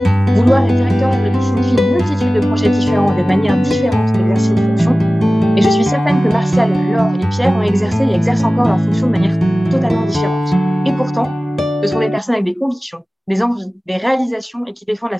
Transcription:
\new Staff \with { instrumentName = "Nylon-string guitar" } { \time 3/4 \key e \minor \tempo 4 = 91 << { r2 \tuplet 3/2 { r4 b'8 } | \key d \major r2 \tuplet 3/2 { r4 b'8 } | r2 \tuplet 3/2 { r4 g'8 } | \tuplet 3/2 { r4 d'8 } r4 \tuplet 3/2 { r4 b8 } |
r2 \tuplet 3/2 { r4 e'8 } | r2 d''4 | } \\ { \tuplet 3/2 { g,8 b8 e'8 b8 g8 b8 c'8 b4 } | \tuplet 3/2 { g,8 b8 d'8 b8 d8 b8 cis'8 b4 } | \tuplet 3/2 { a,8 g8 cis'8 g8 e8 g8 a8 g4 } | \tuplet 3/2 { d8 fis4 fis8 d'8 fis8 g,8 fis8 fis8 } |
\tuplet 3/2 { a,8 e8 cis'8 e8 a8 e8 fis8 e4 } | d8 fis8 fis'8 d'4 fis'8 | } >> }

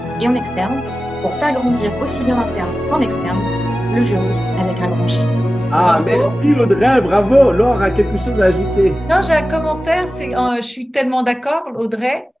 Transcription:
<<
  \new Staff \with { instrumentName = "Violin section" } { \time 4/4 \key fis \dorian \tempo 4 = 72 gis''4 fis''4 e''8 dis''8 cis''4 | ais''8 gis''8 fis''8 e''8 dis''8 cis''4. | gis''4 fis''2 r4 | }
  \new Staff \with { instrumentName = "Violin section" } { \time 4/4 \key fis \dorian b'8 <gis' e''>8 b'8 <gis' e''>8 <a' cis''>8 <fis' e''>8 <a' cis''>8 <fis' e''>8 | <ais' cis''>8 <fis' ais'>8 <ais' cis''>8 <fis' ais'>8 <ais' cis''>8 <fis' ais'>8 <ais' cis''>8 <fis' ais'>8 | <e' b'>8 <fis' e''>8 <e' b'>8 <fis' e''>8 <dis' b'>8 <fis' dis''>8 <dis' b'>8 <fis' dis''>8 | }
  \new Staff \with { instrumentName = "Harp" } { \time 4/4 \key fis \dorian <e b e' gis'>8 b8 gis'8 e'8 e8 e'8 fis'8 cis'8 | ais,8 ais8 e'8 cis'8 ais,8 ais8 e'8 cis'8 | b,8 fis8 e'8 b8 b,8 fis8 dis'8 b8 | }
  \new Staff \with { instrumentName = "Viola section" } { \time 4/4 \key fis \dorian <gis e'>8 <b gis'>8 <gis e'>8 <b gis'>8 <fis e'>8 <a cis'>8 <fis e'>8 <a cis'>8 | <e e'>8 <fis cis'>8 <e e'>8 <fis cis'>8 <e e'>8 <fis cis'>8 <e e'>8 <fis cis'>8 | <e e'>8 <fis fis'>8 <e e'>8 <fis fis'>8 <dis dis'>8 <fis b>8 <dis dis'>8 <fis b>8 | }
  \new Staff \with { instrumentName = "Cello section" } { \clef bass \time 4/4 \key fis \dorian e,2 e,2 | ais,1 | b,2.~ b,8. r16 | }
  \new Staff \with { instrumentName = "Double bass section" } { \clef bass \time 4/4 \key fis \dorian e,,2 e,,2 | ais,,1 | b,,2.~ b,,8. r16 | }
>>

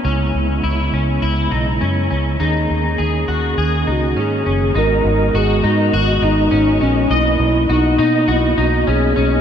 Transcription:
<<
  \new Staff \with { instrumentName = "Soft synth lead" } { \time 4/4 \key gis \minor \tempo 4 = 102 r1 | r2 r8 fis'8 gis'4 | ais'4 gis'8 fis'4 dis'4 cis'8 | e'4 dis'4 e'8 fis'8 gis'4 | }
  \new Staff \with { instrumentName = "Clean electric guitar" } { \time 4/4 \key gis \minor cis'4 e'8 cis'8 e'8 dis'8 cis'8 cis'8 | dis'4 gis'8 fis'8 gis'8 dis'8 cis'8 cis'8 | dis'4 fis'8 dis'8 fis'8 dis'8 cis'8 cis'8 | dis''4 fis'8 dis'8 fis'8 dis'8 cis'8 cis'8 | }
  \new Staff \with { instrumentName = "Tonewheel organ" } { \time 4/4 \key gis \minor <cis gis b e'>1 | <dis ais cis' gis'>1 | <gis b fis' dis''>1 | <ais b>1 | }
  \new Staff \with { instrumentName = "Fingered electric bass" } { \clef bass \time 4/4 \key gis \minor cis,8 cis,8 cis,8 cis,8 cis,8 b,,8 fis,8 cis,8 | dis,8 dis,8 dis,8 dis,8 dis,8 cis,8 gis,8 fis,,8 | gis,,8 gis,,8 gis,,8 gis,8 gis,,8 gis,,8 gis,,8 ais,,8 | b,,8 b,,8 b,,8 b,8 b,,8 b,,8 b,,8 b,,8 | }
>>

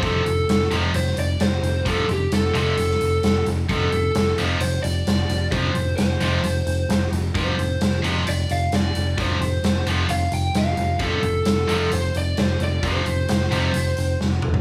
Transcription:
<<
  \new Staff \with { instrumentName = "Lead electric guitar" } { \time 4/4 \key f \major \tempo 4 = 131 a'4. r8 c''8 d''8 c''4 | a'8 g'8 a'8 a'2 r8 | a'4. r8 c''8 d''4. | c''4 c''2~ c''8 r8 |
c''4. r8 d''8 f''8 d''4 | c''4. r8 f''8 g''8 f''4 | a'2 c''8 d''8 c''8 d''8 | c''2. r4 | }
  \new Staff \with { instrumentName = "Distorted electric guitar" } { \clef bass \time 4/4 \key f \major <f, c f>8 r4 <f, c f>8 r2 | <f, c f>8 r4 <f, c f>8 r2 | <f, c f>8 r4 <f, c f>8 r2 | <f, c f>8 r4 <f, c f>8 r2 |
<f, c f>8 r4 <f, c f>8 r2 | <f, c f>8 r4 <f, c f>8 r2 | <f, c f>8 r4 <f, c f>8 r2 | <f, c f>8 r4 <f, c f>8 r2 | }
  \new Staff \with { instrumentName = "Picked electric bass" } { \clef bass \time 4/4 \key f \major f,,8 f,,8 f,,8 f,,8 f,,8 f,,8 f,,8 f,,8 | f,,8 f,,8 f,,8 f,,8 f,,8 f,,8 f,,8 f,,8 | f,,8 f,,8 f,,8 f,,8 f,,8 f,,8 f,,8 f,,8 | f,,8 f,,8 f,,8 f,,8 f,,8 f,,8 f,,8 f,,8 |
f,,8 f,,8 f,,8 f,,8 f,,8 f,,8 f,,8 f,,8 | f,,8 f,,8 f,,8 f,,8 f,,8 f,,8 f,,8 f,,8 | f,,8 f,,8 f,,8 f,,8 f,,8 f,,8 f,,8 f,,8 | f,,8 f,,8 f,,8 f,,8 f,,8 f,,8 f,,8 f,,8 | }
  \new DrumStaff \with { instrumentName = "Drums" } \drummode { \time 4/4 <hh bd>8 hh8 <hh sn>16 sn16 hh8 hh16 sn16 hh8 <hh sn>8 hh8 | <hh bd>8 hh8 <hh sn>8 hh8 hh16 sn16 hh8 <hh sn>8 hh8 | <hh bd>8 hh8 <hh sn>16 sn16 hh8 hh8 hh8 <hh sn>8 hh8 | <hh bd>8 hh8 <hh sn>8 hh8 hh8 hh8 <hh sn>8 hh8 |
<hh bd>8 hh8 <hh sn>16 sn16 hh8 hh8 hh8 <hh sn>8 hh8 | <hh bd>8 hh8 <hh sn>8 hh8 hh8 hh8 <hh sn>8 hh8 | <hh bd>8 hh8 <hh sn>8 hh8 hh8 hh8 <hh sn>8 hh8 | <hh bd>8 hh8 <hh sn>16 sn16 hh8 hh8 hh8 sn8 toml16 tomfh16 | }
>>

